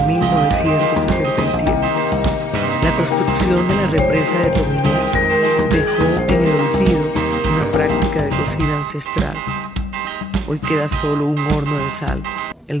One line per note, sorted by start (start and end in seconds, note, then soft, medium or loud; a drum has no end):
0.00 0.13 G#1 medium
0.00 1.64 D#3 medium
0.00 0.78 F3 medium
0.00 0.79 G#3 medium
0.00 1.64 G#3 medium
0.00 0.79 D#4 medium
0.00 1.64 G4 medium
0.00 1.67 G4 medium
0.00 0.55 F5 medium
0.08 muted clean electric guitar stroke medium
0.21 0.42 C2 loud
0.21 0.37 G#3 medium
0.21 0.37 D#4 medium
0.21 0.36 G4 medium
0.21 0.36 D#5 medium
0.21 open hi-hat medium
0.21 muted conga soft
0.21 high conga medium
0.21 low conga medium
0.37 0.49 G#3 medium
0.37 0.49 D#4 medium
0.37 0.50 G4 medium
0.37 0.51 D#5 medium
0.37 closed hi-hat soft
0.50 0.71 F2 loud
0.50 1.12 D#5 loud
0.50 muted clean electric guitar stroke soft
0.50 kick loud
0.50 closed hi-hat medium
0.50 high conga medium
0.65 0.78 G#3 soft
0.65 0.78 D#4 medium
0.65 0.79 G4 medium
0.65 0.79 C5 medium
0.78 1.47 F3 medium
0.78 1.47 G#3 medium
0.78 1.00 G#3 medium
0.78 1.48 D#4 medium
0.78 0.95 D#4 medium
0.78 0.95 G4 medium
0.78 1.48 A#4 medium
0.78 0.94 C5 loud
0.78 open hi-hat medium
0.78 muted conga soft
0.95 1.08 D#2 medium
0.95 muted clean electric guitar stroke soft
0.95 closed hi-hat soft
0.95 high conga medium
1.08 1.20 F2 loud
1.08 1.40 C5 medium
1.08 muted clean electric guitar stroke soft
1.08 kick loud
1.08 snare loud
1.08 closed hi-hat medium
1.08 muted conga soft
1.24 1.35 G#3 medium
1.24 1.36 D#4 medium
1.24 1.37 G4 medium
1.24 1.37 D#5 medium
1.37 1.49 D#2 medium
1.37 1.54 G#3 medium
1.37 1.53 D#4 medium
1.37 1.53 G4 medium
1.37 1.53 D#5 medium
1.37 open hi-hat medium
1.37 muted conga soft
1.37 high conga medium
1.37 low conga medium
1.41 3.09 D#5 medium
1.53 1.63 A#1 medium
1.53 muted clean electric guitar stroke soft
1.53 closed hi-hat soft
1.66 1.87 C2 loud
1.66 3.95 C3 medium
1.66 1.89 D#3 medium
1.66 3.95 A#3 medium
1.66 1.90 A#3 medium
1.66 1.90 C4 medium
1.66 3.95 D#4 medium
1.66 1.90 G4 medium
1.66 muted clean electric guitar stroke soft
1.66 kick loud
1.66 closed hi-hat medium
1.66 muted conga soft
1.66 low conga medium
1.83 1.94 A#3 medium
1.83 1.94 D#4 medium
1.83 1.95 G4 medium
1.83 1.95 C5 medium
1.95 2.85 D#3 medium
1.95 2.12 A#3 medium
1.95 2.85 A#3 medium
1.95 2.85 C4 medium
1.95 2.12 D#4 medium
1.95 2.11 G4 medium
1.95 2.85 G4 medium
1.95 2.11 C5 medium
1.95 open hi-hat medium
1.95 muted conga soft
2.12 2.32 C2 medium
2.12 muted clean electric guitar stroke soft
2.12 closed hi-hat soft
2.24 muted clean electric guitar stroke soft
2.24 kick loud
2.24 snare loud
2.24 closed hi-hat medium
2.41 muted clean electric guitar stroke soft
2.53 2.74 G2 loud
2.53 2.70 A#3 medium
2.53 2.69 D#4 medium
2.53 2.69 G4 loud
2.53 2.69 C5 loud
2.53 open hi-hat medium
2.53 muted conga soft
2.53 high conga medium
2.53 low conga medium
2.70 2.81 A#3 soft
2.70 2.82 D#4 medium
2.70 2.82 G4 medium
2.70 2.83 C5 medium
2.70 closed hi-hat soft
2.82 3.03 A#3 medium
2.82 2.99 D#4 medium
2.82 2.98 G4 loud
2.82 2.98 C5 medium
2.82 muted slap bass stroke soft
2.82 kick loud
2.82 closed hi-hat medium
2.82 muted conga soft
2.82 high conga medium
2.98 3.07 C3 medium
2.98 muted clean electric guitar stroke soft
3.10 3.79 D#3 medium
3.10 3.79 A#3 medium
3.10 3.79 C4 medium
3.10 3.79 G4 medium
3.10 muted clean electric guitar stroke medium
3.10 open hi-hat medium
3.10 muted conga soft
3.27 3.36 C2 medium
3.27 3.39 A#3 medium
3.27 3.40 D#4 medium
3.27 3.40 G4 medium
3.27 3.40 C5 medium
3.27 closed hi-hat soft
3.27 high conga medium
3.40 3.61 D#2 medium
3.40 muted clean electric guitar stroke soft
3.40 kick loud
3.40 snare loud
3.40 closed hi-hat medium
3.56 3.68 A#3 medium
3.56 3.69 D#4 medium
3.56 3.69 G4 medium
3.56 3.70 C5 medium
3.69 3.98 G1 medium
3.69 3.90 A#3 medium
3.69 3.85 D#4 medium
3.69 3.85 G4 medium
3.69 3.84 C5 medium
3.69 open hi-hat medium
3.69 high conga medium
3.69 low conga medium
3.85 muted clean electric guitar stroke soft
3.85 closed hi-hat medium
3.94 4.21 F3 medium
3.94 6.27 G#3 medium
3.94 3.99 C#5 medium
3.98 4.19 F1 loud
3.98 6.27 D#3 medium
3.98 4.21 G#3 medium
3.98 4.21 D#4 medium
3.98 4.21 G4 medium
3.98 5.10 C5 loud
3.98 6.27 G5 medium
3.98 muted clean electric guitar stroke soft
3.98 kick loud
3.98 closed hi-hat medium
3.98 muted conga soft
3.98 low conga medium
4.15 4.26 G#3 medium
4.15 4.26 D#4 medium
4.15 4.27 G4 medium
4.15 4.27 C5 medium
4.26 5.16 F3 medium
4.26 5.16 G#3 medium
4.26 4.44 G#3 medium
4.26 5.16 D#4 medium
4.26 4.42 D#4 medium
4.26 4.42 G4 medium
4.26 5.17 A#4 medium
4.26 4.42 C5 medium
4.26 open hi-hat medium
4.26 muted conga soft
4.42 4.52 F1 loud
4.42 muted clean electric guitar stroke medium
4.42 closed hi-hat soft
4.55 4.76 G#1 medium
4.55 muted clean electric guitar stroke soft
4.55 kick loud
4.55 snare loud
4.55 closed hi-hat medium
4.72 muted clean electric guitar stroke soft
4.84 5.05 C2 loud
4.84 5.01 G#3 medium
4.84 5.00 D#4 medium
4.84 5.00 G4 loud
4.84 4.99 D#5 loud
4.84 open hi-hat medium
4.84 high conga medium
4.84 low conga medium
5.01 5.12 G#3 medium
5.01 5.12 D#4 medium
5.01 5.13 G4 medium
5.01 5.14 D#5 medium
5.01 closed hi-hat soft
5.13 5.34 F2 loud
5.13 5.74 A#4 loud
5.13 muted clean electric guitar stroke soft
5.13 kick loud
5.13 closed hi-hat medium
5.13 high conga medium
5.29 5.41 G#3 soft
5.29 5.42 D#4 medium
5.29 5.42 G4 medium
5.29 5.42 C5 medium
5.42 6.10 F3 medium
5.42 5.63 G#3 medium
5.42 6.10 G#3 medium
5.42 5.59 D#4 medium
5.42 6.11 D#4 medium
5.42 5.58 G4 medium
5.42 6.11 G#4 medium
5.42 5.58 C5 loud
5.42 open hi-hat medium
5.58 5.68 D#2 medium
5.58 muted clean electric guitar stroke soft
5.58 closed hi-hat soft
5.58 high conga medium
5.71 5.82 F2 loud
5.71 6.18 G#4 medium
5.71 muted clean electric guitar stroke soft
5.71 kick loud
5.71 snare loud
5.71 closed hi-hat medium
5.87 5.99 G#3 medium
5.87 5.99 D#4 medium
5.87 6.00 G4 medium
5.87 6.00 D#5 medium
5.99 6.12 D#2 medium
5.99 6.17 G#3 medium
5.99 6.16 D#4 medium
5.99 6.16 G4 medium
5.99 6.17 D#5 medium
5.99 open hi-hat medium
5.99 muted conga soft
5.99 high conga medium
5.99 low conga medium
6.16 6.25 A#1 medium
6.16 6.31 C5 medium
6.16 muted clean electric guitar stroke soft
6.16 closed hi-hat medium
6.28 6.49 C2 loud
6.28 8.58 C3 medium
6.28 6.52 D#3 medium
6.28 8.58 A#3 medium
6.28 6.52 A#3 medium
6.28 6.53 C4 medium
6.28 8.58 D#4 medium
6.28 6.53 G4 medium
6.28 8.00 A#4 medium
6.28 muted clean electric guitar stroke soft
6.28 kick loud
6.28 closed hi-hat medium
6.28 muted conga soft
6.28 low conga medium
6.45 6.56 A#3 medium
6.45 6.57 D#4 medium
6.45 6.57 G4 medium
6.45 6.58 C5 medium
6.45 high conga medium
6.57 7.47 D#3 medium
6.57 6.75 A#3 medium
6.57 7.48 A#3 medium
6.57 7.48 C4 medium
6.57 6.74 D#4 medium
6.57 6.73 G4 medium
6.57 7.48 G4 medium
6.57 6.73 C5 medium
6.57 open hi-hat medium
6.73 6.95 C2 medium
6.73 muted clean electric guitar stroke medium
6.73 closed hi-hat soft
6.85 muted clean electric guitar stroke soft
6.85 kick loud
6.85 snare loud
6.85 closed hi-hat medium
7.03 muted clean electric guitar stroke medium
7.15 7.37 D#2 loud
7.15 7.32 A#3 medium
7.15 7.31 D#4 medium
7.15 7.31 G4 medium
7.15 7.31 C5 medium
7.15 open hi-hat medium
7.15 high conga medium
7.15 low conga medium
7.32 7.43 A#3 medium
7.32 7.43 D#4 soft
7.32 7.44 G4 medium
7.32 7.44 C5 medium
7.32 closed hi-hat soft
7.44 7.65 A#3 medium
7.44 7.60 D#4 medium
7.44 7.60 G4 medium
7.44 7.59 C5 medium
7.44 kick loud
7.44 closed hi-hat medium
7.44 high conga medium
7.60 7.70 G2 medium
7.60 muted clean electric guitar stroke soft
7.72 7.85 G1 medium
7.72 8.41 D#3 medium
7.72 8.42 A#3 medium
7.72 8.42 C4 medium
7.72 8.42 G4 medium
7.72 muted clean electric guitar stroke soft
7.72 open hi-hat medium
7.72 muted conga soft
7.89 7.99 A#1 medium
7.89 8.01 A#3 soft
7.89 8.01 D#4 medium
7.89 8.02 G4 medium
7.89 8.02 C5 medium
7.89 closed hi-hat soft
7.89 high conga medium
8.02 muted clean electric guitar stroke soft
8.02 kick loud
8.02 snare loud
8.02 closed hi-hat medium
8.18 8.28 G1 medium
8.18 muted clean electric guitar stroke soft
8.31 8.43 F1 medium
8.31 8.52 A#3 medium
8.31 8.47 D#4 medium
8.31 8.47 G4 medium
8.31 8.46 C5 medium
8.31 open hi-hat medium
8.31 high conga medium
8.31 low conga medium
8.47 8.57 G1 medium
8.47 muted clean electric guitar stroke soft
8.47 closed hi-hat medium
8.59 8.87 G#3 medium
8.59 8.87 D#4 medium
8.59 8.88 G4 medium
8.59 8.88 C5 medium
8.59 kick medium
8.59 closed hi-hat medium
8.59 low conga medium
8.89 muted clean electric guitar stroke soft
8.89 muted conga soft
9.05 9.18 G#3 soft
9.05 9.18 D#4 medium
9.05 9.18 G4 medium
9.05 9.19 C5 medium
9.05 closed hi-hat soft
9.17 muted clean electric guitar stroke soft
9.17 kick loud
9.17 snare loud
9.17 closed hi-hat medium
9.17 muted conga soft
9.35 9.46 G#3 medium
9.35 9.47 D#4 medium
9.35 9.47 G4 medium
9.35 9.48 C5 medium
9.47 9.65 G#3 medium
9.47 9.64 D#4 medium
9.47 9.64 G4 medium
9.47 9.63 C5 medium
9.47 high conga medium
9.47 low conga medium
9.64 muted clean electric guitar stroke soft
9.64 closed hi-hat soft
9.76 muted clean electric guitar stroke soft
9.76 kick loud
9.76 closed hi-hat medium
9.76 muted conga soft
9.76 high conga medium
9.93 10.04 G#3 medium
9.93 10.05 D#4 medium
9.93 10.05 G4 medium
9.93 10.07 C5 medium
10.05 10.23 G#3 medium
10.05 10.22 D#4 medium
10.05 10.21 G4 medium
10.05 10.22 D#5 medium
10.05 muted conga soft
10.21 closed hi-hat soft
10.21 high conga medium
10.34 muted clean electric guitar stroke soft
10.34 kick loud
10.34 snare loud
10.34 closed hi-hat medium
10.34 muted conga soft
10.51 muted clean electric guitar stroke soft
10.63 10.84 G#3 medium
10.63 10.79 D#4 medium
10.63 10.79 G4 medium
10.63 10.79 C5 medium
10.63 muted conga soft
10.63 high conga medium
10.63 low conga medium
10.79 muted clean electric guitar stroke soft
10.79 closed hi-hat medium
10.91 11.19 G#3 medium
10.91 11.19 D#4 medium
10.91 11.19 G4 medium
10.91 11.19 D#5 medium
10.91 kick loud
10.91 closed hi-hat medium
10.91 muted conga soft
10.91 low conga medium
11.21 muted clean electric guitar stroke soft
11.37 11.49 G#3 medium
11.37 11.49 D#4 medium
11.37 11.49 G4 medium
11.37 11.49 C5 medium
11.37 closed hi-hat soft
11.50 muted clean electric guitar stroke soft
11.50 kick loud
11.50 snare loud
11.50 closed hi-hat medium
11.50 muted conga soft
11.66 11.77 G#3 medium
11.66 11.78 D#4 medium
11.66 11.78 G4 medium
11.66 11.79 C5 medium
11.78 11.96 G#3 medium
11.78 11.95 D#4 medium
11.78 11.94 G4 medium
11.78 11.94 C5 medium
11.78 muted conga soft
11.78 high conga medium
11.78 low conga medium
11.95 muted clean electric guitar stroke soft
11.95 closed hi-hat soft
12.07 muted clean electric guitar stroke soft
12.07 kick loud
12.07 closed hi-hat medium
12.07 muted conga soft
12.07 high conga medium
12.25 12.35 G#3 medium
12.25 12.36 D#4 medium
12.25 12.37 G4 medium
12.25 12.37 C5 medium
12.36 12.52 G#3 medium
12.36 12.52 D#4 medium
12.36 12.52 G4 medium
12.36 12.52 C5 medium
12.36 muted conga soft